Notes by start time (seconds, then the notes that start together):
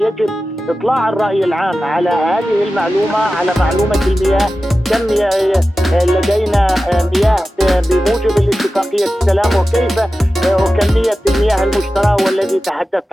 Already playing: A#3 D#4 G#4 C#5 F5, riser
0.28 G#4
0.58 G#4
0.96 G#4
1.19 G#4
1.42 F4
1.50 D#4
1.73 A#4
2.11 A#4
2.41 A#4
2.80 F#4
3.03 D#4
3.10 cross-stick
3.25 cross-stick
3.33 cross-stick
3.48 cross-stick
3.56 A#1 C#4 F4 G#4 C5, kick, tambourine, impact
3.71 closed hi-hat, tambourine
3.79 open hi-hat
3.94 A#1 C#4 F4 G#4 C5, closed hi-hat, tambourine
4.02 A#1, snare, tambourine
4.17 closed hi-hat, tambourine
4.25 C#4 F4 G#4 C5, open hi-hat
4.40 snare, closed hi-hat, tambourine
4.47 tambourine
4.63 C#4 F4, tambourine
4.70 A#2, kick, open hi-hat
4.85 C#4 F4, snare, closed hi-hat, tambourine
4.93 snare, tambourine
5.09 A#3 C#4, tambourine
5.16 open hi-hat
5.31 closed hi-hat, tambourine
5.39 D#4 F#4, tambourine
5.54 D#2, closed hi-hat, tambourine
5.62 open hi-hat
5.77 D#2 D#4 F4 F#4 C#5, closed hi-hat, tambourine
5.85 D#2, snare, tambourine
6.00 closed hi-hat, tambourine
6.08 D#4 F4 F#4 C#5, open hi-hat
6.23 snare, closed hi-hat, tambourine
6.31 tambourine
6.46 D#4 F#4, tambourine
6.54 A#1, kick, open hi-hat
6.69 D#4 F#4, closed hi-hat, tambourine
6.76 snare, tambourine
6.92 D#2 F#3 D#4 F4 F#4 C#5, kick, tambourine
6.99 open hi-hat
7.15 snare, closed hi-hat, tambourine
7.22 A#1 F4 G#4, kick, tambourine
7.38 closed hi-hat, tambourine
7.45 open hi-hat
7.60 A#1 C#4 F4 G#4 C5, closed hi-hat, tambourine
7.68 A#1, snare, tambourine
7.84 closed hi-hat, tambourine
7.91 C#4 F4 G#4 C5, open hi-hat
8.06 snare, closed hi-hat, tambourine
8.14 tambourine
8.29 F4 G#4, tambourine
8.37 A#2, kick, open hi-hat
8.52 F4 G#4, snare, closed hi-hat, tambourine
8.60 snare, tambourine
8.75 C#4 F4, tambourine
8.83 open hi-hat
8.98 closed hi-hat, tambourine
9.06 F#4 A#4, tambourine
9.21 D#2, closed hi-hat, tambourine
9.29 open hi-hat
9.44 D#2 F4 F#4 A#4 C#5, closed hi-hat, tambourine
9.51 D#2, snare, tambourine
9.67 closed hi-hat, tambourine
9.74 F4 F#4 A#4 C#5, open hi-hat
9.90 snare, closed hi-hat, tambourine
9.97 tambourine
10.12 D#4 F#4, tambourine
10.20 D#2, kick, open hi-hat
10.35 F#3 D#4 F4 F#4 C#5, closed hi-hat, tambourine
10.43 snare, open hi-hat, tambourine
10.58 F#3 D#4 F4 F#4 C#5, kick, tambourine
10.66 D#2, open hi-hat
10.81 D#2, snare, closed hi-hat, tambourine
10.89 A#1 C#4 F4, kick, tambourine
11.04 closed hi-hat, tambourine
11.12 open hi-hat
11.27 A#1 C#4 F4 G#4 C5, closed hi-hat, tambourine
11.35 A#1, snare, tambourine
11.50 closed hi-hat, tambourine
11.57 C#4 F4 G#4 C5, open hi-hat
11.73 snare, closed hi-hat, tambourine
11.80 tambourine
11.96 C#4 F4, tambourine
12.03 A#2, kick, open hi-hat
12.18 C#4 F4, snare, closed hi-hat, tambourine
12.26 snare, tambourine
12.41 A#3 C#4, tambourine
12.49 open hi-hat
12.64 closed hi-hat, tambourine